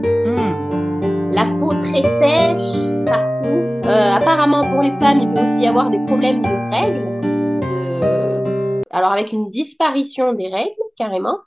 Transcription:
\new Staff \with { instrumentName = "Nylon-string guitar" } { \time 6/8 \key g \minor \tempo 4. = 56 << { bes'8 a'4 g'8 r4 | d''8 f''4 ees''4. | d''8 g''4 fis''4. | g''8 d''4 c''8 ees''4 | } \\ { g,8 d8 <f d'>8 <f d'>8 f8 <f d'>8 | bes,8 g8 <g d'>8 c8 bes8 <bes c'>8 | c8 fis8 <a d'>8 <a d'>8 a8 <a d'>8 | bes,8 g8 <g d'>8 c8 g8 <g c'>8 | } >> }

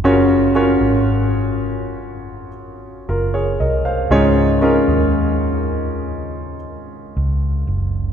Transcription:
<<
  \new Staff \with { instrumentName = "Grand piano" } { \time 4/4 \key des \major \tempo 4 = 59 << { r2. <f' bes'>16 <aes' des''>16 <bes' ees''>16 <c'' f''>16~ | <c'' f''>16 r2. r8. | } \\ { <des' f' ges' bes' des''>8 <des' f' ges' bes' des''>2 r4. | <des' ees' f' aes' des''>8 <des' ees' f' aes' bes'>2 r4. | } >> }
  \new Staff \with { instrumentName = "Grand piano" } { \clef bass \time 4/4 \key des \major des4. r2 r8 | aes,4. r2 r8 | }
  \new Staff \with { instrumentName = "Fingered electric bass" } { \clef bass \time 4/4 \key des \major ges,,8. aes,,2~ aes,,16 ges,,8 c,8 | des,8. ees,2~ ees,16 des,8 ges,,8 | }
>>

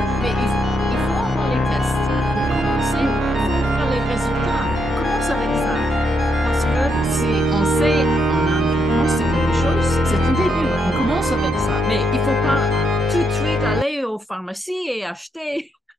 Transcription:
<<
  \new Staff \with { instrumentName = "Pipe organ" } { \time 4/4 \key aes \major \tempo 4 = 105 aes''16 ges''16 aes'16 aes''16 ges''16 aes'16 c16 aes''16 ges''16 aes'16 c16 aes''16 ges''16 aes'16 c16 aes''16 | aes''16 f''16 aes'16 bes''16 f''16 aes'16 aes,16 bes''16 bes''16 f''16 bes'16 bes''16 f''16 bes'16 des16 bes''16 | bes''16 f''16 bes'16 aes''16 f''16 bes'16 d16 aes''16 bes''16 f''16 bes'16 aes''16 f''16 bes'16 d16 aes''16 | bes''16 ees''16 bes'16 g''16 ees''16 bes'16 bes,16 g''16 bes''16 ees''16 bes'16 g''16 ees''16 bes'16 bes,16 g''16 |
bes''16 c''16 bes'16 g''16 c''16 bes'16 e16 g''16 c'''16 ees''16 c''16 aes''16 c'''16 ees''16 c''16 g''16 | c'''16 ees''16 c''16 aes''16 ees''16 c''16 ees16 aes''16 c'''16 ees''16 c''16 aes''16 ees''16 c''16 ees16 aes''16 | }
  \new Staff \with { instrumentName = "Pipe organ" } { \clef bass \time 4/4 \key aes \major << { c,4. ees'16 r16 c,4. ees'16 r16 | des,4. des'16 r16 des,4. bes16 r16 | d,4. bes16 r16 d,4. bes16 r16 | ees,4. bes16 r16 bes,16 r4 r16 bes16 r16 |
e,4. c'16 r16 f,4 ees,4 | aes,4. c'16 r16 ees16 r4 r16 c'16 r16 | } \\ { c,,2 c,,2 | des,,2 des,,2 | d,,2 d,,2 | ees,,1 |
e,,2 f,,4 ees,,4 | aes,,1 | } >> }
>>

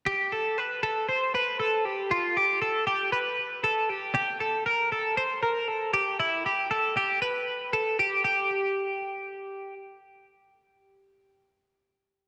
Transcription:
\new Staff \with { instrumentName = "Clean electric guitar" } { \time 4/4 \key g \mixolydian \tempo 4 = 117 g'8 a'8 b'8 a'8 c''8 b'8 a'8 g'8 | f'8 g'8 a'8 g'8 b'4 a'8 g'8 | g'8 a'8 bes'8 a'8 c''8 bes'8 a'8 g'8 | e'8 g'8 a'8 g'8 b'4 a'8 g'8 |
g'2. r4 | r1 | }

